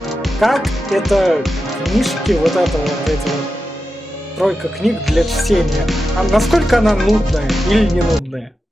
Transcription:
Already playing: analog synth pad D#2 C#3 F4 G4, supersaw synth D#4 A#4 C#5 F5 A#5, riser
0.04 grand piano D#3 C#4 F4 G4, closed hi-hat
0.08 closed hi-hat
0.11 closed hi-hat
0.24 analog synth pad D#3 G#3 G4 C5, grand piano G#3 C4 G4, kalimba C4, supersaw synth D#4 D#5 G5 A#5 C6, kick, snare, closed hi-hat
0.45 closed hi-hat
0.55 grand piano G#3 C4 G4, high woodblock
0.65 kick, snare, closed hi-hat
0.76 kalimba C4 C5
0.84 grand piano G#3 C4 G4, closed hi-hat
0.89 closed hi-hat
0.92 closed hi-hat
1.05 kalimba C4 C5, kick, snare, closed hi-hat
1.15 grand piano G#3 C4 G4
1.25 closed hi-hat
1.35 grand piano G#3 C4 G4, kalimba C4 C5
1.45 kick, snare, closed hi-hat
1.56 supersaw synth C#4 G#4 C5 D#5 F5 G#5
1.64 grand piano C#3 C4 D#4 F4 G4, analog synth pad C#3 D#4 F4, closed hi-hat
1.69 closed hi-hat
1.72 closed hi-hat
1.85 grand piano C#3 C4 D#4 F4 G4, kalimba C#4 C#5, supersaw synth C#4 G#4 C5 D#5 F5 G5, kick, snare, closed hi-hat
2.06 snare, closed hi-hat
2.16 grand piano C#3 C4 D#4 F4 G4, high woodblock
2.26 kick, snare, closed hi-hat
2.37 kalimba C#4 C#5
2.45 grand piano C#3 C4 D#4 F4 G4, snare, closed hi-hat
2.50 closed hi-hat
2.53 closed hi-hat
2.66 kalimba C#4 C#5, kick, snare, closed hi-hat
2.76 grand piano C#3 C4 D#4 F4 G4
2.86 supersaw synth C#4 G#4 C5 D#5 F5 G5, snare, closed hi-hat
2.96 grand piano C#3 C4 D#4 F4 G4, kalimba C#4 C#5
3.07 supersaw synth C#4 G#4 C5 D#5 F5 G#5, kick, snare, closed hi-hat
3.26 grand piano C#3 C4 D#4 F4 G4, snare, closed hi-hat
3.30 closed hi-hat
3.33 closed hi-hat
3.47 analog synth pad F2 D#3 G#4
5.08 analog synth bass D#1, analog synth pad D#3 C#4 F4 F5, kalimba A#3 A#4, supersaw synth D#4 A#4 C#5 F5 G5, kick, closed hi-hat, crash, ride
5.28 closed hi-hat
5.39 high woodblock
5.48 closed hi-hat
5.59 kalimba A#3 A#4
5.68 closed hi-hat
5.72 closed hi-hat
5.75 closed hi-hat
5.88 kalimba A#3 A#4, snare, closed hi-hat, ride
6.09 supersaw synth D#4 A#4 C#5 F5 G5, closed hi-hat
6.20 kalimba A#3 A#4
6.29 supersaw synth D#4 A#4 C#5 F5 A#5, closed hi-hat
6.40 snare
6.49 closed hi-hat, open hi-hat
6.56 closed hi-hat
6.69 analog synth bass D#1, analog synth pad G#3 C4, kalimba C4 C5, supersaw synth D#4 D#5 G5 A#5 C6, closed hi-hat, ride
6.89 closed hi-hat
7.00 high woodblock
7.09 closed hi-hat
7.20 kalimba C4 C5
7.29 kick, closed hi-hat
7.33 closed hi-hat
7.36 closed hi-hat
7.49 kalimba C4 C5, snare, closed hi-hat, ride
7.70 closed hi-hat
7.81 kalimba C4 C5
7.90 closed hi-hat
8.01 supersaw synth C#4 G#4 C5 D#5 F5 G#5
8.10 analog synth bass C#2, analog synth pad C#3 D#4 F4 C5, closed hi-hat, open hi-hat

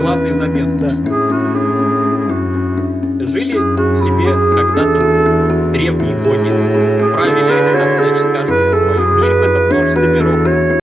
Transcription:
Already playing: cello E2, clarinet B4
0.07 kalimba C#4
0.31 kalimba D4
0.55 kalimba C#4
0.81 kalimba C#4
1.05 cello A2, kalimba E4, clarinet G#4
1.30 kalimba C#4, clarinet F#4
1.55 kalimba D4, clarinet G#4
1.79 kalimba C#4
2.04 kalimba C#4
2.17 clarinet G#4
2.29 cello F#2, kalimba E4, clarinet F#4
2.54 kalimba C#4
2.78 kalimba D4
3.03 kalimba C#4
3.27 kalimba C#4
3.52 cello F#2, kalimba E4, clarinet G#4
3.78 clarinet F#4, kalimba G#4
4.01 clarinet E4, kalimba F#4
4.25 clarinet G#4, kalimba G#4
4.52 kalimba E4
4.74 cello E2, kalimba D4, clarinet A4
5.01 kalimba F#4
5.26 kalimba E4
5.50 kalimba F#4
5.74 kalimba E4
6.00 cello A2, kalimba E4
6.25 kalimba G#4
6.50 kalimba F#4
6.74 kalimba G#4
7.00 kalimba E4, clarinet G#4
7.24 cello D3, kalimba E4, clarinet A4
7.49 kalimba G#4, clarinet B4
7.74 kalimba F#4, clarinet C#5
7.99 kalimba G#4, clarinet A4
8.23 kalimba E4
8.48 cello F#2, kalimba E4, clarinet B4
8.72 kalimba G#4, clarinet A4
8.97 kalimba F#4, clarinet G#4
9.21 kalimba G#4, clarinet B4
9.46 kalimba E4
9.71 cello E2, kalimba D4, clarinet C#5
9.96 kalimba F#4, clarinet B4
10.20 kalimba E4, clarinet A4
10.45 kalimba F#4, clarinet C#5
10.70 kalimba E4

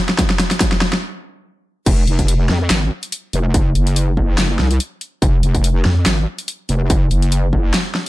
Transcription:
0.09 snare
0.19 kick, snare, closed hi-hat
0.30 snare
0.40 snare, closed hi-hat
0.51 snare, closed hi-hat
0.61 kick, snare, closed hi-hat
0.72 snare
0.81 snare
0.93 snare
1.86 wobble bass F1, kick, closed hi-hat, crash
2.07 wobble bass F1, closed hi-hat
2.19 kick, closed hi-hat
2.28 closed hi-hat
2.49 wobble bass F2, snare
2.70 wobble bass G#1, snare, clap, closed hi-hat
3.03 closed hi-hat
3.12 closed hi-hat
3.33 wobble bass F1, closed hi-hat
3.54 wobble bass F#1, kick, closed hi-hat
3.75 wobble bass F#1, closed hi-hat
3.87 closed hi-hat
3.96 closed hi-hat
4.17 kick
4.38 wobble bass F#1, snare, clap, closed hi-hat
4.59 wobble bass C2, snare
4.71 closed hi-hat
4.80 closed hi-hat
5.01 closed hi-hat
5.22 wobble bass F1, kick, closed hi-hat
5.43 wobble bass F1, closed hi-hat
5.55 kick, closed hi-hat
5.64 closed hi-hat
5.85 wobble bass F2, snare
6.06 wobble bass G#1, snare, clap, closed hi-hat
6.38 closed hi-hat
6.48 closed hi-hat
6.69 wobble bass F1, closed hi-hat
6.90 wobble bass F#1, kick, closed hi-hat
7.11 wobble bass F#1, closed hi-hat
7.22 closed hi-hat
7.32 closed hi-hat
7.53 kick
7.74 snare, clap, closed hi-hat
7.95 snare

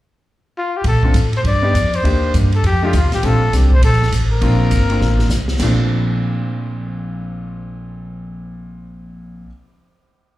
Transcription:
0.58 trumpet F4
0.77 trumpet G4
0.84 upright bass A#2, trumpet A4, kick, ride
1.03 grand piano A3 C4 D4 F4, kick
1.14 upright bass A2, kick, hi-hat pedal, ride
1.33 trumpet C5, ride
1.44 upright bass G2, trumpet D5, kick, ride
1.62 grand piano B3 D4 D#4 G4
1.74 upright bass F2, kick, hi-hat pedal, ride
1.94 trumpet C5, ride
2.03 upright bass D#2, grand piano A#3 D4 D#4 G4, kick, ride
2.34 upright bass G2, kick, hi-hat pedal, ride
2.52 trumpet A4, ride
2.63 upright bass F2, trumpet G4, kick, ride
2.82 grand piano A3 D4 D#4 G4, trumpet F4
2.93 upright bass D2, trumpet F4, kick, hi-hat pedal, ride
3.04 upright bass C2
3.12 upright bass A1, trumpet G4, snare, ride
3.23 upright bass A#1, grand piano A3 C4 D4 F4, trumpet A4, kick, ride
3.53 upright bass C2, grand piano A3 C4 D4 G4, kick, snare, hi-hat pedal, ride
3.71 trumpet C5, kick
3.82 upright bass A#1, trumpet A4, kick, ride
3.93 snare
4.02 snare
4.12 upright bass A1, kick, hi-hat pedal, ride
4.32 trumpet A#4
4.41 upright bass A#1, grand piano A#3 C4 D4 F4, kick, ride
4.71 upright bass G1, kick, hi-hat pedal, ride
4.90 grand piano A#3 C4 D4 F4, ride
5.01 upright bass A1, snare
5.19 snare
5.30 upright bass C2, snare, hi-hat pedal
5.48 snare
5.59 upright bass A#1, grand piano A#2 F3 A3 C4 D4, snare, crash

